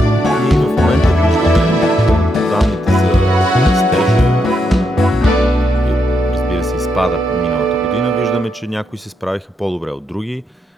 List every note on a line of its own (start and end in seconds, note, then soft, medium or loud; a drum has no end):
0.00 0.17 A2 loud
0.00 0.24 D3 medium
0.00 1.02 D3 medium
0.00 0.25 A3 medium
0.00 0.74 A3 medium
0.00 1.00 A3 medium
0.00 0.44 D4 loud
0.00 1.02 D4 medium
0.00 1.02 E4 medium
0.00 1.06 F4 medium
0.00 0.25 F#4 medium
0.00 0.74 F#4 medium
0.00 1.02 F#4 medium
0.00 0.44 D5 loud
0.00 0.74 D5 medium
0.00 1.04 D5 medium
0.00 0.20 E5 loud
0.14 muted clean electric guitar stroke soft
0.24 0.72 D3 medium
0.24 0.72 A3 medium
0.24 0.46 C#4 medium
0.24 0.72 F#4 medium
0.24 0.39 F#4 medium
0.24 0.39 A4 medium
0.24 0.72 C#5 loud
0.24 open hi-hat medium
0.24 high conga medium
0.40 muted clean electric guitar stroke soft
0.51 0.62 D3 loud
0.51 0.60 F#3 medium
0.51 0.60 F#4 medium
0.51 kick loud
0.51 snare loud
0.51 clap medium
0.51 closed hi-hat medium
0.51 muted conga soft
0.60 0.69 G#3 medium
0.60 0.69 G#4 medium
0.66 0.78 A3 medium
0.66 0.78 A4 medium
0.66 muted clean electric guitar stroke soft
0.77 0.88 E2 loud
0.77 1.01 D3 medium
0.77 1.01 A3 medium
0.77 0.87 B3 medium
0.77 0.98 C#4 medium
0.77 1.01 F#4 medium
0.77 0.92 F#4 medium
0.77 0.91 A4 medium
0.77 0.87 B4 medium
0.77 1.02 C#5 loud
0.77 open hi-hat medium
0.77 muted conga soft
0.77 high conga medium
0.77 low conga medium
0.87 0.95 C#4 medium
0.87 0.95 C#5 loud
0.93 1.01 D#2 medium
0.93 1.04 D4 medium
0.93 1.04 D5 loud
0.93 muted clean electric guitar stroke medium
1.03 1.32 E2 loud
1.03 1.39 E3 medium
1.03 2.86 E3 medium
1.03 2.86 B3 medium
1.03 1.39 B3 medium
1.03 2.58 B3 medium
1.03 2.86 D4 medium
1.03 2.58 E4 loud
1.03 2.86 F#4 medium
1.03 2.58 A4 loud
1.03 2.86 A4 loud
1.03 1.40 A4 medium
1.03 2.58 D5 loud
1.03 1.40 D5 medium
1.03 2.59 E5 loud
1.03 muted clean electric guitar stroke soft
1.03 kick loud
1.03 closed hi-hat medium
1.03 muted conga soft
1.17 1.28 D4 medium
1.17 1.28 E4 medium
1.17 1.29 A4 medium
1.29 1.46 D4 medium
1.29 1.44 E4 medium
1.29 1.43 A4 medium
1.29 open hi-hat medium
1.44 1.53 E2 loud
1.44 1.78 E3 medium
1.44 1.78 B3 medium
1.44 1.78 A4 medium
1.44 1.79 D5 medium
1.44 muted clean electric guitar stroke soft
1.56 1.74 E3 loud
1.56 kick loud
1.56 snare loud
1.56 clap medium
1.56 closed hi-hat medium
1.56 muted conga soft
1.70 high conga medium
1.80 2.29 E3 loud
1.80 2.29 B3 medium
1.80 2.02 D4 medium
1.80 1.95 E4 medium
1.80 1.94 A4 medium
1.80 2.29 A4 medium
1.80 2.30 D5 loud
1.80 open hi-hat medium
1.80 low conga medium
1.96 2.06 A2 medium
1.96 muted clean electric guitar stroke medium
1.96 snare soft
2.08 2.27 E2 loud
2.08 2.29 D4 medium
2.08 2.23 E4 loud
2.08 2.22 A4 loud
2.08 kick loud
2.08 closed hi-hat medium
2.08 muted conga soft
2.08 high conga medium
2.23 muted clean electric guitar stroke soft
2.34 2.82 E3 medium
2.34 2.82 B3 medium
2.34 2.83 A4 medium
2.34 2.83 D5 medium
2.34 muted clean electric guitar stroke soft
2.34 open hi-hat medium
2.34 muted conga soft
2.34 high conga medium
2.49 2.64 D4 medium
2.49 2.64 E4 medium
2.49 2.64 A4 medium
2.61 kick loud
2.61 snare loud
2.61 clap loud
2.61 closed hi-hat medium
2.61 muted conga soft
2.76 muted clean electric guitar stroke medium
2.86 3.06 F#2 medium
2.86 3.46 F#3 medium
2.86 4.94 F#3 medium
2.86 5.06 F#3 medium
2.86 3.46 C#4 medium
2.86 5.06 C#4 medium
2.86 3.08 E4 medium
2.86 5.06 E4 medium
2.86 3.46 E4 medium
2.86 4.94 E4 medium
2.86 3.02 F#4 medium
2.86 4.95 F#4 loud
2.86 5.06 G#4 medium
2.86 3.01 B4 medium
2.86 5.06 B4 medium
2.86 3.46 B4 loud
2.86 4.94 C#5 loud
2.86 4.94 F#5 loud
2.86 open hi-hat medium
2.86 high conga medium
2.86 low conga medium
3.02 muted clean electric guitar stroke medium
3.14 3.42 F#2 loud
3.14 muted clean electric guitar stroke soft
3.14 kick loud
3.14 closed hi-hat medium
3.14 muted conga soft
3.14 low conga medium
3.29 3.39 E4 medium
3.29 3.40 F#4 loud
3.29 3.40 B4 medium
3.40 3.57 E4 medium
3.40 3.55 F#4 medium
3.40 3.54 B4 medium
3.40 open hi-hat medium
3.54 3.67 B2 medium
3.54 3.88 F#3 medium
3.54 3.89 C#4 medium
3.54 3.89 E4 medium
3.54 3.89 B4 medium
3.54 muted clean electric guitar stroke soft
3.66 3.85 F#3 loud
3.66 kick loud
3.66 snare loud
3.66 clap medium
3.66 closed hi-hat medium
3.82 muted clean electric guitar stroke soft
3.92 4.40 F#3 medium
3.92 4.40 C#4 medium
3.92 4.14 E4 medium
3.92 4.40 E4 medium
3.92 4.07 F#4 medium
3.92 4.40 B4 loud
3.92 4.07 B4 loud
3.92 open hi-hat medium
3.92 muted conga soft
3.92 low conga medium
4.08 4.19 A2 medium
4.08 muted clean electric guitar stroke soft
4.08 snare soft
4.19 4.37 B2 medium
4.19 kick loud
4.19 closed hi-hat medium
4.19 muted conga soft
4.19 high conga medium
4.34 muted clean electric guitar stroke soft
4.44 4.92 F#3 medium
4.44 4.92 C#4 medium
4.44 4.66 E4 medium
4.44 4.92 E4 medium
4.44 4.59 F#4 medium
4.44 4.58 B4 medium
4.44 4.93 B4 medium
4.44 open hi-hat medium
4.44 high conga medium
4.59 muted clean electric guitar stroke soft
4.71 4.82 F#3 loud
4.71 kick loud
4.71 snare loud
4.71 clap loud
4.71 closed hi-hat medium
4.85 muted clean electric guitar stroke soft
4.97 5.08 F#2 medium
4.97 5.21 F#3 medium
4.97 5.22 C#4 medium
4.97 5.18 E4 loud
4.97 5.22 E4 medium
4.97 5.10 F#4 medium
4.97 5.22 F#4 loud
4.97 5.10 B4 loud
4.97 open hi-hat medium
4.97 high conga medium
4.97 low conga medium
5.11 5.20 A#1 medium
5.11 muted clean electric guitar stroke soft
5.21 8.38 B1 loud
5.21 8.35 B2 medium
5.21 8.38 B2 medium
5.21 8.71 A3 medium
5.21 8.37 A3 medium
5.21 8.37 B3 medium
5.21 8.38 B3 medium
5.21 8.37 D4 medium
5.21 8.74 D4 medium
5.21 8.37 A4 medium
5.21 8.38 A4 medium
5.21 8.37 D5 medium
5.21 8.38 D5 medium
5.21 kick loud
5.21 crash medium
5.21 high conga medium
5.25 8.39 B3 medium
5.25 8.39 D4 medium
5.25 8.76 F#4 loud
5.25 8.39 A4 medium
5.25 8.41 B4 medium
5.25 8.39 D5 medium